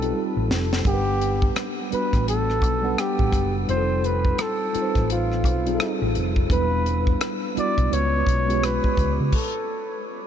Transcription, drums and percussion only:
0, 0, Header, 1, 2, 480
1, 0, Start_track
1, 0, Tempo, 705882
1, 580, Time_signature, 4, 2, 24, 8
1, 6980, End_track
2, 0, Start_track
2, 0, Title_t, "Drums"
2, 16, Note_on_c, 9, 42, 42
2, 84, Note_off_c, 9, 42, 0
2, 346, Note_on_c, 9, 38, 70
2, 414, Note_off_c, 9, 38, 0
2, 495, Note_on_c, 9, 38, 69
2, 563, Note_off_c, 9, 38, 0
2, 578, Note_on_c, 9, 36, 99
2, 586, Note_on_c, 9, 42, 62
2, 646, Note_off_c, 9, 36, 0
2, 654, Note_off_c, 9, 42, 0
2, 826, Note_on_c, 9, 42, 56
2, 894, Note_off_c, 9, 42, 0
2, 966, Note_on_c, 9, 36, 78
2, 1034, Note_off_c, 9, 36, 0
2, 1060, Note_on_c, 9, 42, 65
2, 1064, Note_on_c, 9, 37, 98
2, 1128, Note_off_c, 9, 42, 0
2, 1132, Note_off_c, 9, 37, 0
2, 1306, Note_on_c, 9, 42, 60
2, 1374, Note_off_c, 9, 42, 0
2, 1449, Note_on_c, 9, 36, 70
2, 1451, Note_on_c, 9, 42, 39
2, 1456, Note_on_c, 9, 37, 29
2, 1517, Note_off_c, 9, 36, 0
2, 1519, Note_off_c, 9, 42, 0
2, 1524, Note_off_c, 9, 37, 0
2, 1552, Note_on_c, 9, 42, 76
2, 1620, Note_off_c, 9, 42, 0
2, 1698, Note_on_c, 9, 37, 32
2, 1766, Note_off_c, 9, 37, 0
2, 1780, Note_on_c, 9, 36, 75
2, 1792, Note_on_c, 9, 42, 68
2, 1848, Note_off_c, 9, 36, 0
2, 1860, Note_off_c, 9, 42, 0
2, 2029, Note_on_c, 9, 37, 96
2, 2031, Note_on_c, 9, 42, 64
2, 2097, Note_off_c, 9, 37, 0
2, 2099, Note_off_c, 9, 42, 0
2, 2170, Note_on_c, 9, 36, 70
2, 2238, Note_off_c, 9, 36, 0
2, 2261, Note_on_c, 9, 36, 90
2, 2267, Note_on_c, 9, 42, 55
2, 2268, Note_on_c, 9, 37, 32
2, 2329, Note_off_c, 9, 36, 0
2, 2335, Note_off_c, 9, 42, 0
2, 2336, Note_off_c, 9, 37, 0
2, 2508, Note_on_c, 9, 42, 54
2, 2576, Note_off_c, 9, 42, 0
2, 2749, Note_on_c, 9, 42, 54
2, 2817, Note_off_c, 9, 42, 0
2, 2888, Note_on_c, 9, 36, 72
2, 2956, Note_off_c, 9, 36, 0
2, 2982, Note_on_c, 9, 42, 68
2, 2985, Note_on_c, 9, 37, 106
2, 3050, Note_off_c, 9, 42, 0
2, 3053, Note_off_c, 9, 37, 0
2, 3227, Note_on_c, 9, 42, 61
2, 3295, Note_off_c, 9, 42, 0
2, 3367, Note_on_c, 9, 42, 38
2, 3368, Note_on_c, 9, 36, 70
2, 3373, Note_on_c, 9, 37, 30
2, 3435, Note_off_c, 9, 42, 0
2, 3436, Note_off_c, 9, 36, 0
2, 3441, Note_off_c, 9, 37, 0
2, 3468, Note_on_c, 9, 42, 72
2, 3536, Note_off_c, 9, 42, 0
2, 3615, Note_on_c, 9, 37, 31
2, 3683, Note_off_c, 9, 37, 0
2, 3699, Note_on_c, 9, 36, 77
2, 3709, Note_on_c, 9, 42, 71
2, 3767, Note_off_c, 9, 36, 0
2, 3777, Note_off_c, 9, 42, 0
2, 3852, Note_on_c, 9, 42, 41
2, 3920, Note_off_c, 9, 42, 0
2, 3944, Note_on_c, 9, 37, 99
2, 3946, Note_on_c, 9, 42, 65
2, 4012, Note_off_c, 9, 37, 0
2, 4014, Note_off_c, 9, 42, 0
2, 4183, Note_on_c, 9, 42, 53
2, 4251, Note_off_c, 9, 42, 0
2, 4326, Note_on_c, 9, 36, 75
2, 4394, Note_off_c, 9, 36, 0
2, 4419, Note_on_c, 9, 36, 96
2, 4427, Note_on_c, 9, 42, 58
2, 4487, Note_off_c, 9, 36, 0
2, 4495, Note_off_c, 9, 42, 0
2, 4666, Note_on_c, 9, 42, 56
2, 4734, Note_off_c, 9, 42, 0
2, 4807, Note_on_c, 9, 36, 74
2, 4875, Note_off_c, 9, 36, 0
2, 4901, Note_on_c, 9, 42, 69
2, 4905, Note_on_c, 9, 37, 103
2, 4969, Note_off_c, 9, 42, 0
2, 4973, Note_off_c, 9, 37, 0
2, 5148, Note_on_c, 9, 42, 60
2, 5216, Note_off_c, 9, 42, 0
2, 5289, Note_on_c, 9, 36, 70
2, 5293, Note_on_c, 9, 42, 38
2, 5357, Note_off_c, 9, 36, 0
2, 5361, Note_off_c, 9, 42, 0
2, 5392, Note_on_c, 9, 42, 78
2, 5460, Note_off_c, 9, 42, 0
2, 5621, Note_on_c, 9, 36, 71
2, 5634, Note_on_c, 9, 42, 68
2, 5689, Note_off_c, 9, 36, 0
2, 5702, Note_off_c, 9, 42, 0
2, 5780, Note_on_c, 9, 42, 43
2, 5848, Note_off_c, 9, 42, 0
2, 5872, Note_on_c, 9, 37, 90
2, 5873, Note_on_c, 9, 42, 61
2, 5940, Note_off_c, 9, 37, 0
2, 5941, Note_off_c, 9, 42, 0
2, 6011, Note_on_c, 9, 36, 73
2, 6079, Note_off_c, 9, 36, 0
2, 6102, Note_on_c, 9, 36, 87
2, 6111, Note_on_c, 9, 42, 60
2, 6170, Note_off_c, 9, 36, 0
2, 6179, Note_off_c, 9, 42, 0
2, 6341, Note_on_c, 9, 36, 87
2, 6342, Note_on_c, 9, 49, 76
2, 6409, Note_off_c, 9, 36, 0
2, 6410, Note_off_c, 9, 49, 0
2, 6980, End_track
0, 0, End_of_file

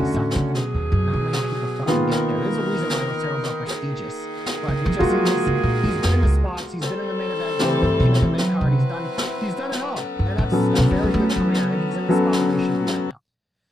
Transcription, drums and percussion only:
0, 0, Header, 1, 2, 480
1, 0, Start_track
1, 0, Tempo, 785340
1, 335, Time_signature, 4, 2, 24, 8
1, 8012, End_track
2, 0, Start_track
2, 0, Title_t, "Drums"
2, 187, Note_on_c, 9, 38, 27
2, 248, Note_off_c, 9, 38, 0
2, 334, Note_on_c, 9, 25, 37
2, 334, Note_on_c, 9, 38, 31
2, 395, Note_off_c, 9, 38, 0
2, 813, Note_on_c, 9, 38, 51
2, 874, Note_off_c, 9, 38, 0
2, 1143, Note_on_c, 9, 38, 31
2, 1204, Note_off_c, 9, 38, 0
2, 1290, Note_off_c, 9, 25, 0
2, 1290, Note_on_c, 9, 25, 49
2, 1290, Note_on_c, 9, 38, 37
2, 1352, Note_off_c, 9, 38, 0
2, 1770, Note_on_c, 9, 38, 51
2, 1831, Note_off_c, 9, 38, 0
2, 2099, Note_on_c, 9, 38, 28
2, 2160, Note_off_c, 9, 38, 0
2, 2249, Note_off_c, 9, 25, 0
2, 2249, Note_on_c, 9, 25, 45
2, 2249, Note_on_c, 9, 38, 33
2, 2310, Note_off_c, 9, 38, 0
2, 2726, Note_on_c, 9, 38, 47
2, 2788, Note_off_c, 9, 38, 0
2, 3209, Note_off_c, 9, 25, 0
2, 3209, Note_on_c, 9, 25, 44
2, 3209, Note_on_c, 9, 38, 42
2, 3270, Note_off_c, 9, 38, 0
2, 3683, Note_on_c, 9, 38, 47
2, 3744, Note_off_c, 9, 38, 0
2, 4015, Note_on_c, 9, 38, 31
2, 4076, Note_off_c, 9, 38, 0
2, 4164, Note_off_c, 9, 25, 0
2, 4164, Note_on_c, 9, 25, 49
2, 4164, Note_on_c, 9, 38, 36
2, 4225, Note_off_c, 9, 38, 0
2, 4639, Note_on_c, 9, 38, 52
2, 4700, Note_off_c, 9, 38, 0
2, 4974, Note_on_c, 9, 38, 32
2, 5035, Note_off_c, 9, 38, 0
2, 5122, Note_off_c, 9, 25, 0
2, 5122, Note_on_c, 9, 25, 40
2, 5122, Note_on_c, 9, 38, 42
2, 5183, Note_off_c, 9, 38, 0
2, 5610, Note_on_c, 9, 38, 52
2, 5671, Note_off_c, 9, 38, 0
2, 5939, Note_on_c, 9, 38, 31
2, 6000, Note_off_c, 9, 38, 0
2, 6087, Note_off_c, 9, 25, 0
2, 6087, Note_on_c, 9, 25, 36
2, 6087, Note_on_c, 9, 38, 34
2, 6148, Note_off_c, 9, 38, 0
2, 6571, Note_on_c, 9, 38, 54
2, 6632, Note_off_c, 9, 38, 0
2, 6901, Note_on_c, 9, 38, 34
2, 6962, Note_off_c, 9, 38, 0
2, 7054, Note_off_c, 9, 25, 0
2, 7054, Note_on_c, 9, 25, 44
2, 7054, Note_on_c, 9, 38, 41
2, 7115, Note_off_c, 9, 38, 0
2, 7535, Note_on_c, 9, 38, 56
2, 7596, Note_off_c, 9, 38, 0
2, 7864, Note_on_c, 9, 38, 33
2, 7925, Note_off_c, 9, 38, 0
2, 8012, Note_off_c, 9, 25, 0
2, 8012, End_track
0, 0, End_of_file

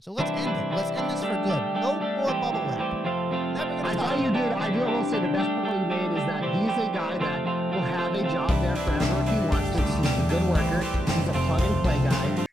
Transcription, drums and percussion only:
0, 0, Header, 1, 2, 480
1, 0, Start_track
1, 0, Key_signature, 0, "major"
1, 0, Tempo, 518583
1, 174, Time_signature, 4, 2, 24, 8
1, 11533, End_track
2, 0, Start_track
2, 0, Title_t, "Drums"
2, 7855, Note_on_c, 9, 36, 91
2, 7859, Note_on_c, 9, 46, 50
2, 7948, Note_off_c, 9, 36, 0
2, 7951, Note_off_c, 9, 46, 0
2, 8102, Note_on_c, 9, 46, 43
2, 8195, Note_off_c, 9, 46, 0
2, 8214, Note_on_c, 9, 36, 64
2, 8307, Note_off_c, 9, 36, 0
2, 8330, Note_on_c, 9, 46, 53
2, 8334, Note_on_c, 9, 38, 89
2, 8422, Note_off_c, 9, 46, 0
2, 8427, Note_off_c, 9, 38, 0
2, 8572, Note_on_c, 9, 46, 42
2, 8665, Note_off_c, 9, 46, 0
2, 8811, Note_on_c, 9, 46, 57
2, 8813, Note_on_c, 9, 36, 93
2, 8904, Note_off_c, 9, 46, 0
2, 8905, Note_off_c, 9, 36, 0
2, 9047, Note_on_c, 9, 46, 45
2, 9051, Note_on_c, 9, 36, 70
2, 9140, Note_off_c, 9, 46, 0
2, 9143, Note_off_c, 9, 36, 0
2, 9285, Note_on_c, 9, 46, 56
2, 9290, Note_on_c, 9, 38, 88
2, 9378, Note_off_c, 9, 46, 0
2, 9382, Note_off_c, 9, 38, 0
2, 9524, Note_on_c, 9, 46, 43
2, 9617, Note_off_c, 9, 46, 0
2, 9767, Note_on_c, 9, 46, 56
2, 9768, Note_on_c, 9, 36, 86
2, 9859, Note_off_c, 9, 46, 0
2, 9860, Note_off_c, 9, 36, 0
2, 10009, Note_on_c, 9, 46, 43
2, 10102, Note_off_c, 9, 46, 0
2, 10128, Note_on_c, 9, 36, 61
2, 10220, Note_off_c, 9, 36, 0
2, 10244, Note_on_c, 9, 46, 59
2, 10248, Note_on_c, 9, 38, 88
2, 10336, Note_off_c, 9, 46, 0
2, 10341, Note_off_c, 9, 38, 0
2, 10488, Note_on_c, 9, 46, 45
2, 10581, Note_off_c, 9, 46, 0
2, 10723, Note_on_c, 9, 46, 56
2, 10725, Note_on_c, 9, 36, 95
2, 10815, Note_off_c, 9, 46, 0
2, 10818, Note_off_c, 9, 36, 0
2, 10963, Note_on_c, 9, 36, 72
2, 10964, Note_on_c, 9, 46, 43
2, 11056, Note_off_c, 9, 36, 0
2, 11057, Note_off_c, 9, 46, 0
2, 11203, Note_on_c, 9, 46, 57
2, 11208, Note_on_c, 9, 38, 87
2, 11296, Note_off_c, 9, 46, 0
2, 11300, Note_off_c, 9, 38, 0
2, 11444, Note_on_c, 9, 46, 43
2, 11533, Note_off_c, 9, 46, 0
2, 11533, End_track
0, 0, End_of_file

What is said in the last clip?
So let's end it. Let's end this for good. No more bubble wrap. Never gonna I thought you it. did. I do. I will say the best point you made is that he is a guy that will have a job there forever if he wants to because he's a good worker. He's a plug and play guy.